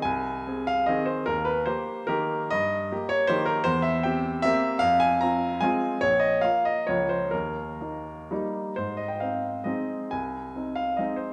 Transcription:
\new Staff \with { instrumentName = "Grand piano" } { \time 3/4 \key aes \major \tempo 4 = 145 << { aes''4. f''8 ees''8 c''8 | bes'8 ces''8 c''4 bes'4 | ees''4. des''8 c''8 bes'8 | c''8 e''8 g''4 e''4 |
f''8 aes''8 bes''4 aes''4 | des''8 ees''8 f''8 ees''8 des''8 c''8 | bes'2 r4 | c''8 ees''16 g''16 f''4 ees''4 |
aes''4. f''8 ees''8 c''8 | } \\ { c,4 <c' aes'>4 <ees c' aes'>4 | ees,4 <bes g'>4 <ees bes g'>4 | g,4 <bes g'>4 <ees bes g'>4 | e,4 <c' g'>4 <bes c' g'>4 |
f,4 <c' f'>4 <aes c' f'>4 | bes,,4 <bes f'>4 <des, f bes f'>4 | ees,4 <bes ees'>4 <g bes ees'>4 | aes,4 <c' ees'>4 <aes c' ees'>4 |
c,4 <c' ees'>4 <aes c' ees'>4 | } >> }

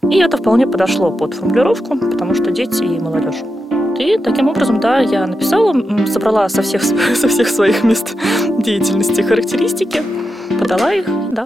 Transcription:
<<
  \new Staff \with { instrumentName = "Synth pluck" } { \time 4/4 \key g \minor \tempo 4 = 106 <g bes d' f'>16 r8 <g bes d' f'>16 r8 <g bes d' f'>16 r8. <g bes d' f'>16 r8. <g bes d' f'>16 r16 | <a c' d' f'>16 r8 <a c' d' f'>16 r8 <a c' d' f'>16 r8. <a c' d' f'>16 r8. <a c' d' f'>16 r16 | <g c' ees' g'>16 r8 <g c' ees' g'>16 r8 <g c' ees' g'>16 r8. <g c' ees' g'>16 r8. <g c' ees' g'>16 r16 | <g bes d' f'>16 r8 <g bes d' f'>16 r8 <g bes d' f'>16 r8. <g bes d' f'>16 r8. <g bes d' f'>16 r16 |
<g bes d' f'>16 r8 <g bes d' f'>16 r8 <g bes d' f'>16 r8. <g bes d' f'>16 r8. <g bes d' f'>16 r16 | }
  \new DrumStaff \with { instrumentName = "Drums" } \drummode { \time 4/4 r4 r4 r4 r4 | r4 r4 r4 r4 | r4 r4 r4 r4 | r4 r4 r4 r4 |
r4 r8 <hc sn>8 r8. ss16 <hc sn>4 | }
>>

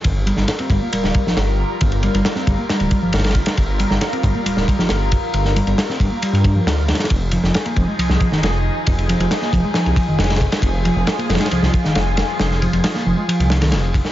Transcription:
<<
  \new Staff \with { instrumentName = "Analog synth pad" } { \time 4/4 \key g \phrygian \tempo 4 = 136 << { <g bes'>1~ | <g bes'>1~ | <g bes'>1~ | <g bes'>1 |
<f aes'>1~ | <f aes'>1~ | <f aes'>1~ | <f aes'>1 | } \\ { f'1~ | f'1~ | f'1~ | f'1 |
ees'1~ | ees'1 | f'1~ | f'1 | } >> }
  \new Staff \with { instrumentName = "Picked electric bass" } { \clef bass \time 4/4 \key g \phrygian r8 g16 g16 r16 c'16 g16 bes16 g8. f16 r4 | r8 g16 g16 r16 c'16 g16 bes16 g8. f16 r4 | r8 g16 g16 r16 c'16 g16 bes16 g8. f16 r4 | r8 g16 g16 r16 c'16 g16 bes16 g8. f16 r4 |
r8 f16 f16 r16 bes16 f16 aes16 f8. ees16 r4 | r8 f16 f16 r16 bes16 f16 aes16 f8. ees16 r4 | r8 f16 f16 r16 bes16 f16 aes16 f8. ees16 r4 | r8 f16 f16 r16 bes16 f16 aes16 f8. ees16 r4 | }
  \new Staff \with { instrumentName = "Detuned saw bass" } { \clef bass \time 4/4 \key g \phrygian g,,8 r16 g,,16 r8 g,,16 r16 d,,16 d,,16 r16 g,,16 g,,8 r8 | g,,8 r16 g,,16 r8 g,,16 r8 d,,16 r16 g,,16 g,,8 r8 | g,,8 r16 g,,16 r8 g,,16 r16 d,,16 d,,16 r16 g,,16 g,,8 r8 | g,,8 r16 g,,16 r8 g,,16 r8 g,8 r16 d,8 r8 |
f,,8 r16 f,,16 r8 f,,16 r16 c,16 c,16 r16 f,,16 f,,8 r8 | f,,8 r16 f,,16 r8 f,,16 r8 c,16 r16 f,,16 f,,8 r8 | f,,8 r16 f,,16 r8 f,,16 r16 c,16 c,16 r16 f,,16 f,,8 r8 | f,,8 r16 f,,16 r8 f,,16 r8 c,8. f,,8 r8 | }
  \new DrumStaff \with { instrumentName = "Drums" } \drummode { \time 4/4 <bd cymr>8 cymr16 sn16 <cymr sn>16 cymr16 <bd cymr>8 cymr16 sn16 <bd cymr>16 sn16 <cymr sn>4 | <bd cymr>16 cymr16 cymr16 cymr16 <cymr sn>16 sn16 <bd cymr>8 <cymr sn>16 cymr16 <bd cymr>8 <cymr sn>32 <cymr sn>32 <cymr sn>32 <cymr sn>32 <bd cymr>16 <cymr sn>16 | <bd cymr>8 cymr16 sn16 <cymr sn>16 cymr16 <bd cymr>8 cymr16 sn16 <bd cymr>16 sn16 <cymr sn>8 <bd cymr>8 | cymr16 sn16 cymr16 cymr16 <cymr sn>16 sn16 <bd cymr>8 cymr16 cymr16 <bd cymr>8 <cymr sn>8 <cymr sn>32 <cymr sn>32 <cymr sn>32 <cymr sn>32 |
<bd cymr>8 cymr16 sn16 <cymr sn>16 cymr16 <bd cymr>8 cymr16 sn16 <bd cymr>16 sn16 <cymr sn>4 | <bd cymr>16 cymr16 cymr16 cymr16 <cymr sn>16 sn16 <bd cymr>8 <cymr sn>16 cymr16 <bd cymr>8 <cymr sn>32 <cymr sn>32 <cymr sn>32 <cymr sn>32 <bd cymr>16 <cymr sn>16 | <bd cymr>8 cymr8 <cymr sn>16 cymr16 <cymr sn>32 <cymr sn>32 <cymr sn>32 <cymr sn>32 cymr16 sn16 <bd cymr>16 sn16 <cymr sn>8 <cymr sn>8 | <cymr sn>16 sn16 cymr16 cymr16 <cymr sn>16 sn8. cymr16 cymr16 <cymr sn>16 <cymr sn>16 <cymr sn>8 <bd cymr>16 sn16 | }
>>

